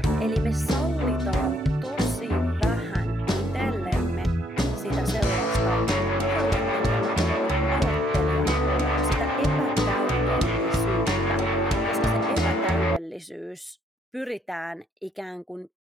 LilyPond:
<<
  \new Staff \with { instrumentName = "Tonewheel organ" } { \time 4/4 \key a \major \tempo 4 = 92 <d' fis' a'>1 | \tuplet 3/2 { <d' f' bes'>8 <cis' e' a'>4~ } <cis' e' a'>4 <b e' gis'>2 | <cis' e' a'>1 | <d' fis' a'>1 |
<cis' e' a'>1 | }
  \new Staff \with { instrumentName = "Overdriven electric guitar" } { \clef bass \time 4/4 \key a \major <d a>4 <d b>8 <d b>8 <d c'>4 <d b>8 <d b>8 | <a, e>4 <a, fis>8 <a, fis>8 <e, b,>4 <e, cis>8 <e, cis>8 | <a, e>4 <a, fis>8 <a, fis>8 <a, g>4 <a, fis>8 <a, fis>8 | <d a>4 <d b>8 <d b>8 <d c'>4 <d b>8 <d b>8 |
<a, e>4 <a, fis>8 <a, fis>8 <a, g>4 <a, fis>8 <a, fis>8 | }
  \new Staff \with { instrumentName = "Fingered electric bass" } { \clef bass \time 4/4 \key a \major d,16 r16 d,8 cis,4. d16 r16 a,,16 r16 e,8 | a,,16 r16 a,,8 fis,,4 e,,8 e,16 r16 b,,16 r16 b,,8 | a,,16 r16 a,,8 fis,,4. a,16 r16 e,16 r16 cis,8 | d,16 r16 d,8 cis,4. d16 r16 a,,16 r16 b,,8 |
a,,16 r16 a,,8 fis,,4. a,16 r16 e,16 r16 e,8 | }
  \new DrumStaff \with { instrumentName = "Drums" } \drummode { \time 4/4 <hho bd>8 bd8 <hho sn>8. sn16 <hho bd>8 bd16 sn16 <hho sn>4 | <hho bd>8 bd8 <hho sn>4 <hho bd>8 bd8 <hho sn>8 sn16 sn16 | <cymc bd>8 <bd cymr>8 <cymr sn>8 cymr16 sn16 <bd cymr>8 <bd cymr>16 sn16 <cymr sn>8 cymr8 | <bd cymr>8 <bd cymr>8 <cymr sn>8 cymr16 sn16 <bd cymr>8 <bd cymr>8 <cymr sn>8 cymr8 |
<bd cymr>8 <bd cymr>8 <cymr sn>8 cymr8 <bd cymr>8 <bd cymr>16 sn16 <cymr sn>8 cymr8 | }
>>